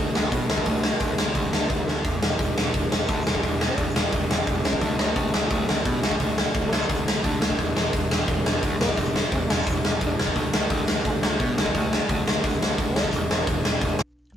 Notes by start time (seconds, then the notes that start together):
0.15 D2, snare
0.32 B2, kick, open hi-hat
0.49 D2, snare
0.58 kick
0.65 D2, kick, open hi-hat
0.83 snare
1.00 D2, kick, open hi-hat
1.18 D2, snare
1.35 D2, kick, open hi-hat
1.52 D2, snare
1.70 D2, kick, open hi-hat
1.87 D2, snare
2.05 E1, kick, open hi-hat
2.22 E1, snare
2.39 E1, kick, open hi-hat
2.57 E1, snare
2.74 E1, kick, open hi-hat
2.92 E1, snare
3.09 D2, kick, open hi-hat
3.26 E1, snare
3.35 kick
3.43 E1, kick, open hi-hat
3.61 snare
3.78 E1, kick, open hi-hat
3.95 E1, snare
4.13 E1, kick, open hi-hat
4.30 E1, snare
4.47 E1, kick, open hi-hat
4.64 C#2, snare
4.73 kick
4.81 D2, kick, open hi-hat
4.98 D2, snare
5.16 D2, kick, open hi-hat
5.34 D2, snare
5.50 D2, kick, open hi-hat
5.68 D2, snare
5.85 B2, kick, open hi-hat
6.03 D2, snare
6.11 kick
6.20 D2, kick, open hi-hat
6.38 snare
6.54 D2, kick, open hi-hat
6.71 D2, snare
6.89 D2, kick, open hi-hat
7.06 D2, snare
7.24 D2, kick, open hi-hat
7.41 D2, snare
7.50 kick
7.59 E1, kick, open hi-hat
7.75 E1, snare
7.93 E1, kick, open hi-hat
8.10 E1, snare
8.28 E1, kick, open hi-hat
8.45 E1, snare
8.63 D2, kick, open hi-hat
8.79 E1, snare
8.89 kick
8.97 E1, kick, open hi-hat
9.16 snare
9.32 E1, kick, open hi-hat
9.50 E1, snare
9.67 E1, kick, open hi-hat
9.84 E1, snare
10.01 E1, kick, open hi-hat
10.19 E1, snare
10.27 kick
10.36 D2, kick, open hi-hat
10.53 D2, snare
10.70 D2, kick, open hi-hat
10.88 D2, snare
11.05 D2, kick, open hi-hat
11.22 D2, snare
11.40 B2, kick, open hi-hat
11.57 D2, snare
11.66 kick
11.74 D2, kick, open hi-hat
11.93 snare
12.09 D2, kick, open hi-hat
12.26 D2, snare
12.44 D2, kick, open hi-hat
12.61 D2, snare
12.78 D2, kick, open hi-hat
12.96 D2, snare
13.04 kick
13.13 E1, kick, open hi-hat
13.30 E1, snare
13.47 E1, kick, open hi-hat
13.64 E1, snare
13.81 E1, kick, open hi-hat
13.98 E1, snare